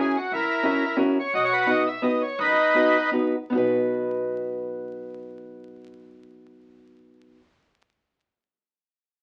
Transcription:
0.00 0.15 C#4 medium
0.00 0.16 E4 medium
0.00 0.16 F#4 medium
0.00 0.17 G#4 medium
0.00 0.16 A#4 medium
0.16 0.33 F#4 medium
0.31 0.44 C#2 loud
0.31 0.97 E4 medium
0.31 0.97 A#4 medium
0.63 0.83 C#4 medium
0.63 0.84 E4 medium
0.63 0.84 F#4 medium
0.63 0.84 A#4 medium
0.97 1.17 C#4 medium
0.97 1.17 E4 medium
0.97 1.17 F#4 medium
0.97 1.18 A#4 medium
1.19 1.34 C#5 medium
1.34 1.78 B1 loud
1.34 1.83 F#4 medium
1.34 1.44 D#5 loud
1.43 1.53 C#5 medium
1.53 1.69 B4 loud
1.66 1.86 B3 medium
1.66 1.86 D#4 medium
1.66 1.86 F#4 medium
1.66 1.86 B4 medium
1.66 1.88 D#5 loud
1.87 2.04 E5 medium
2.02 2.21 B3 medium
2.02 2.22 D#4 medium
2.02 2.22 F#4 medium
2.02 2.23 B4 medium
2.02 2.22 D#5 medium
2.22 2.39 C#5 medium
2.39 2.51 F#2 loud
2.39 3.10 D#4 medium
2.39 3.10 B4 loud
2.74 2.95 B3 medium
2.74 2.96 D#4 medium
2.74 2.96 F#4 medium
2.74 2.96 B4 medium
3.11 3.34 B3 medium
3.11 3.34 D#4 medium
3.11 3.34 F#4 medium
3.11 3.35 B4 medium
3.50 7.40 B1 loud
3.50 7.38 B3 medium
3.50 7.39 D#4 medium
3.55 7.41 F#4 medium
3.55 7.42 B4 medium

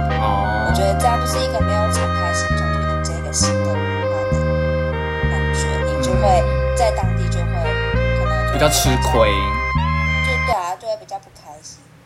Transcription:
0.00 0.67 D2 medium
0.00 2.47 C4 medium
0.00 2.47 D#4 medium
0.00 2.47 G4 medium
0.00 2.47 C5 medium
0.10 0.17 B4 medium
0.10 0.16 D#5 medium
0.10 0.45 G5 medium
0.43 0.75 F#5 medium
0.69 1.57 D#2 medium
0.73 1.04 F5 medium
1.02 1.31 D#5 medium
1.33 1.40 D#4 medium
1.33 1.39 G4 medium
1.33 1.64 C5 medium
1.60 2.48 F2 medium
1.60 1.91 D#5 medium
1.95 2.03 A#4 medium
1.95 2.03 C5 medium
1.95 3.10 D#5 loud
2.50 3.38 D#2 medium
2.50 2.81 E4 medium
2.50 2.82 G#4 medium
2.50 2.82 C#5 medium
2.83 6.11 D#4 medium
2.83 6.10 G4 medium
2.83 6.11 C5 medium
3.41 4.29 G2 medium
3.41 3.51 D#4 medium
3.41 3.50 G4 medium
3.41 3.76 C5 medium
3.75 4.05 A#4 loud
4.03 4.90 C5 medium
4.32 5.20 D#2 medium
4.92 5.84 A#4 medium
5.23 6.11 D2 medium
5.82 6.99 C5 loud
6.12 7.01 C2 medium
6.12 9.71 G4 medium
6.12 9.71 C5 medium
6.12 9.71 D#5 medium
7.03 7.91 A1 medium
7.65 7.94 A#4 loud
7.94 8.82 A#1 medium
7.94 8.24 C5 loud
8.25 8.56 D#5 medium
8.55 8.84 F5 medium
8.84 9.72 C2 medium
8.84 8.93 F5 medium
8.84 8.93 G5 medium
8.84 9.18 A#5 medium
9.16 9.74 C6 loud
9.75 10.53 D#2 medium
9.75 10.06 C#5 medium
9.75 10.06 E5 medium
9.75 10.06 G#5 medium
9.75 10.53 C6 loud
10.06 10.53 C5 medium
10.06 10.53 D#5 medium
10.06 10.53 G5 medium

